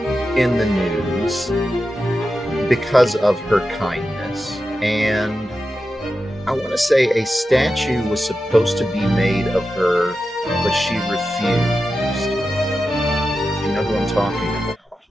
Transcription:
<<
  \new Staff \with { instrumentName = "Violin section" } { \time 3/4 \key c \minor \tempo 4 = 122 c'''8 g''8 c'''8 g''8 f''8 aes''8 | bes''8 f''8 bes''8 f''8 d''8 ees''8 | aes''8 ees''8 aes''8 f''8 g''8 f''8 | c'''8 g''8 c'''8 g''8 c'''8 g''8 |
\key g \minor ees''8 d''4. g''4 | fis''4 d''2 | g''8 f''4. bes''4 | a''4 f''2 |
g''8 ees''4. a''4 | bes''8 g''4. c'''4 | }
  \new Staff \with { instrumentName = "Violin section" } { \time 3/4 \key c \minor <g' ees''>8 c''8 <g' ees''>8 c''8 <aes' ees''>8 <c'' f''>8 | <f' d''>8 <bes' f''>8 <f' d''>8 <bes' f''>8 <g' d''>8 <bes' ees''>8 | <aes' ees''>8 <c'' aes''>8 <d'' f''>8 <d'' f''>8 <g' d''>8 <b' g''>8 | <g' ees''>8 c''8 <g' ees''>8 c''8 <g' ees''>8 c''8 |
\key g \minor r4 d''4 bes'4 | a'4 a'4 bes'4 | d''4 c''4 bes'4 | d''4 c''4 d''4 |
ees''4 ees''4 d''4 | bes'2 a'4 | }
  \new Staff \with { instrumentName = "Viola section" } { \time 3/4 \key c \minor << { g'8 f'8 g'8 aes'8 g'8 f'8 | g'8 f'8 g'8 aes'8 g'8 f'8 | aes'8 g'8 aes'8 bes'16 aes'16 g'8 d'8 | d'4 c'4. r8 |
\key g \minor bes'8 r2 r8 | c''8 r4. bes'8 r8 | bes'8 r2 r8 | c''8 r4. bes'8 r8 |
g'4 bes'4 a'4 | g'4 f'8 fis'4. | } \\ { r2. | r2. | r2. | r2. |
d'8 r2 r8 | d'8 r4. d'8 r8 | d'8 r2 r8 | ees'8 r4. d'8 r8 |
ees'4 c'4 d'8 d'8~ | d'4 d'4 c'4 | } >> }
  \new Staff \with { instrumentName = "Cello section" } { \time 3/4 \key c \minor ees'4 d'4 c'4 | bes4 d'2 | c'4 c'4 b4 | c'4 f'8 ees'8 f'8 g'8 |
\key g \minor g,4 r2 | d,4 r4 g,4 | bes,4 r2 | f,4 r4 bes,4 |
c4 g,4 d4 | g,4 bes,4 a,4 | }
  \new Staff \with { instrumentName = "Double bass section" } { \clef bass \time 3/4 \key c \minor c,4 c,4 f,,4 | bes,,4 bes,,4 ees,4 | aes,,4 f,,4 g,,4 | c,4 c,4 c,4 |
\key g \minor g,,4 r2 | d,4 r4 g,,4 | bes,,4 r2 | f,,4 r4 bes,,4 |
c,4 g,,4 d,4 | g,,4 bes,,4 a,,4 | }
>>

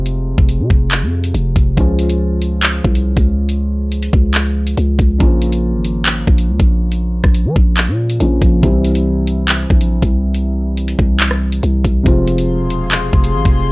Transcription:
<<
  \new Staff \with { instrumentName = "Analog synth pad" } { \time 4/4 \key f \minor \tempo 4 = 140 r1 | r1 | r1 | r1 |
r1 | r1 | r1 | <aes' f'' c'''>1 | }
  \new Staff \with { instrumentName = "Felt piano" } { \clef bass \time 4/4 \key f \minor <c f aes c' f'>1 | <f aes des' f'>1~ | <f aes des' f'>1 | <des f bes des' f'>1~ |
<des f bes des' f'>2. <des f bes des' f'>4 | <c e g c' e'>1~ | <c e g c' e'>1 | <c f aes c' f'>1 | }
  \new Staff \with { instrumentName = "808-style bass" } { \clef bass \time 4/4 \key f \minor f,,8. f,,8 c16 f,,8. f,8. f,,8 f,,8 | des,2~ des,8 c,8. des,8.~ | des,4. des,4. des,8 des,8 | bes,,4~ bes,,16 aes,,4~ aes,,16 bes,,8 des,16 bes,,8.~ |
bes,,8. bes,,8 f16 bes,,8. bes,8. bes,,8 bes,,8 | c,2~ c,8 bes,,8. c,8.~ | c,4. c,4. c,8 c,8 | f,,4~ f,,16 e,,4~ e,,16 f,,8 aes,,16 f,,8. | }
  \new DrumStaff \with { instrumentName = "Drums" } \drummode { \time 4/4 hh8. bd16 hh8 bd8 <hc hh>8. hh16 hh8 <hh bd>8 | <hh bd>8 hh16 hh16 r8 hh8 <hc hh>8 bd16 hh16 r16 <hh bd>8. | hh4 hh16 hh16 bd8 <hc hh>8. hh16 hh8 <hh bd>8 | <hh bd>8 hh16 hh16 r8 hh8 <hc hh>8 bd16 hh16 r16 <hh bd>8. |
hh8. <bd ss>16 hh8 bd8 <hc hh>8. hh16 hh8 <hh bd>8 | <hh bd>8 hh16 hh16 r8 hh8 <hc hh>8 bd16 hh16 r16 <hh bd>8. | hh4 hh16 hh16 bd8 <hc hh>16 ss8 hh16 hh8 <hh bd>8 | <hh bd>8 hh16 hh16 r8 hh8 <hc hh>8 bd16 hh16 r16 <hh bd>8. | }
>>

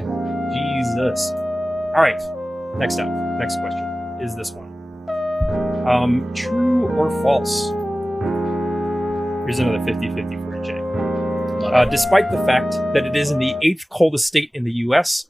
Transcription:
<<
  \new Staff \with { instrumentName = "Flugelhorn" } { \time 6/8 \key f \minor \tempo 4. = 44 f''4 ees''4. c''8 | f''2 r8 ees''8~ | ees''8 r8 c''8 bes'8 aes'8 g'8 | aes'2 r8 c''8~ |
c''4 f''8 ees''4 ees''8 | }
  \new Staff \with { instrumentName = "Grand piano" } { \time 6/8 \key f \minor <f, aes bes c' ees' g'>2. | <f, aes c' ees' f'>2. | <f, aes bes ees' g'>4 r8 <f, aes bes ees' g''>4 r8 | <f, aes c' ees' f'>4 r8 <f, aes c' ees' aes'>4 r8 |
<f, aes bes ees' g'>4 r8 <f, aes bes ees' g'>4 r8 | }
>>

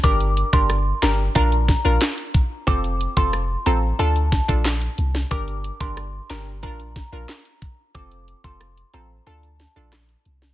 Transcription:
<<
  \new Staff \with { instrumentName = "Synth bell" } { \time 4/4 \key f \major \tempo 4 = 91 d'''16 r8 c'''16 r8 bes''16 r16 bes''8. r4 r16 | d'''16 r8 c'''16 r8 bes''16 r16 a''8. r4 r16 | d'''16 r8 c'''16 r8 bes''16 r16 bes''8. r4 r16 | d'''16 r8 c'''16 r8 bes''16 r16 a''8. r4 r16 | }
  \new Staff \with { instrumentName = "Synth pluck" } { \time 4/4 \key f \major <d' g' bes'>8. <d' g' bes'>16 r8 <d' g' bes'>16 r16 <d' f' bes'>16 r8 <d' f' bes'>16 r4 | <c' f' a'>8. <c' f' a'>16 r8 <c' f' a'>16 r16 <d' f' a'>16 r8 <d' f' a'>16 r4 | <d' g' bes'>8. <d' g' bes'>16 r8 <d' g' bes'>16 r16 <d' f' bes'>16 r8 <d' f' bes'>16 r4 | <c' f' a'>8. <c' f' a'>16 r8 <c' f' a'>16 r16 <d' f' a'>16 r8 <d' f' a'>16 r4 | }
  \new Staff \with { instrumentName = "808-style bass" } { \clef bass \time 4/4 \key f \major g,,8. g,,8. g,,8 bes,,8. bes,,16 r4 | f,,8. f,,8. a,,8 d,8. bes,,8. c,8 | g,,8. g,,8. g,,8 bes,,8. bes,,16 r4 | f,,8. f,,8. a,,8 d,8. bes,,8. c,8 | }
  \new DrumStaff \with { instrumentName = "Drums" } \drummode { \time 4/4 <hh bd>16 hh16 hh16 bd16 <hh ss>8 <hc hh sn>8 <hh bd>16 hh16 <hh bd sn>8 <hc hh sn>16 hh16 <hh bd>8 | <hh bd>16 hh16 hh16 bd16 <hh ss>8 hh8 hh16 hh16 <hh bd sn>16 bd16 <hc hh sn>16 hh16 hh16 sn16 | <hh bd>16 hh16 hh16 bd16 <hh ss>8 <hc hh sn>8 <hh bd>16 hh16 <hh bd sn>8 <hc hh sn>16 hh16 <hh bd>8 | <hh bd>16 hh16 hh16 bd16 <hh ss>16 hh16 hh8 hh16 hh16 <hh sn>8 <hc hh ss sn>16 hh16 hh16 sn16 | }
>>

